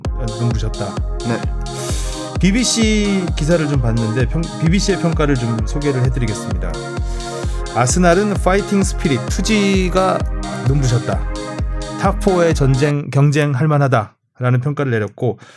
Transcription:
0.05 analog synth pad C3 G#3 F4 C5, supersaw synth F4 G#4 C5, kick
0.28 open hi-hat
0.39 supersaw synth F4 G#4 D#5
0.51 kick
0.74 open hi-hat
0.97 kick
1.20 supersaw synth F4 G#4 F5, open hi-hat
1.43 kick
1.55 supersaw synth F4 G#4 F5
1.66 open hi-hat
1.78 supersaw synth F4 G#4 D#5
1.89 analog synth pad G3 D#4 C5, supersaw synth D#4 G4 C5, kick
2.12 open hi-hat
2.24 supersaw synth D#4 G4 D#5
2.35 kick
2.59 open hi-hat
2.82 kick
3.05 supersaw synth D#4 G4 F5, open hi-hat
3.28 kick, open hi-hat
3.39 supersaw synth D#4 G4 F5
3.51 open hi-hat
3.62 supersaw synth D#4 G4 D#5
3.74 analog synth pad C3 G#3, supersaw synth D#4 G#4 C5, kick
3.97 open hi-hat
4.08 supersaw synth D#4 G#4 D#5
4.20 kick
4.43 open hi-hat
4.66 kick
4.89 supersaw synth D#4 G#4 F5, open hi-hat
5.12 kick
5.24 supersaw synth D#4 G#4 F5
5.35 open hi-hat
5.47 supersaw synth D#4 G#4 D#5
5.58 analog synth pad C#3 A#3 F4 C#5, supersaw synth F4 A#4 C#5, kick
5.82 open hi-hat
5.93 supersaw synth F4 A#4 D#5
6.05 kick
6.28 open hi-hat
6.51 kick
6.74 supersaw synth F4 A#4 F5, open hi-hat
6.97 kick, open hi-hat
7.08 supersaw synth F4 A#4 F5
7.20 open hi-hat
7.32 supersaw synth F4 A#4 D#5
7.43 analog synth pad C3 G#3 C5, supersaw synth F4 G#4 C5, kick
7.66 open hi-hat
7.78 supersaw synth F4 G#4 D#5
7.89 kick
8.12 open hi-hat
8.35 kick
8.59 supersaw synth F4 G#4 F5, open hi-hat
8.82 kick
8.93 supersaw synth F4 G#4 F5
9.05 open hi-hat
9.16 supersaw synth F4 G#4 D#5
9.28 analog synth pad G3 D#4, supersaw synth D#4 G4 C5, kick
9.51 open hi-hat
9.62 supersaw synth D#4 G4 D#5
9.74 kick
9.97 open hi-hat
10.20 kick
10.43 supersaw synth D#4 G4 F5, open hi-hat
10.66 kick, open hi-hat
10.78 supersaw synth D#4 G4 F5
10.89 open hi-hat
11.01 supersaw synth D#4 G4 D#5
11.12 analog synth pad G#3 D#4, supersaw synth D#4 G#4 C5, kick
11.35 open hi-hat
11.47 supersaw synth D#4 G#4 D#5
11.59 kick
11.82 open hi-hat
12.05 kick
12.28 supersaw synth D#4 G#4 F5, open hi-hat
12.51 kick
12.63 supersaw synth D#4 G#4 F5
12.74 open hi-hat
12.85 supersaw synth D#4 G#4 D#5

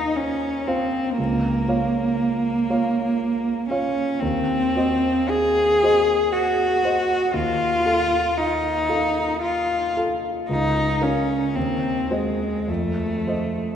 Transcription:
Already playing: grand piano D#2 F4 C5 F5, cello D#4
0.16 cello C#4
0.67 cello C4, grand piano F4 C5 F5
1.18 grand piano C#2, cello A#3
1.68 grand piano F4 C#5 F5
2.70 grand piano F4 C#5 F5
3.69 cello C#4, grand piano F4 C#5 F5
4.21 grand piano D#2, cello C4
4.76 grand piano F#4 C5 D#5
5.29 cello G#4
5.83 grand piano F#4 C5 D#5
6.33 cello F#4
6.84 grand piano F#4 C5 D#5
7.34 grand piano D#2, cello F4
7.85 grand piano F4 A4 F5
8.38 cello D#4
8.89 grand piano F4 A4 F5
9.42 cello F4
9.97 grand piano F4 A4 F5
10.49 grand piano C#2, cello D#4
11.01 cello C#4, grand piano F4 A#4 F5
11.55 grand piano D#2, cello C4
12.10 cello G#3, grand piano F#4 C5 D#5
12.68 grand piano F2, cello A3
13.27 grand piano F4 C5 D#5

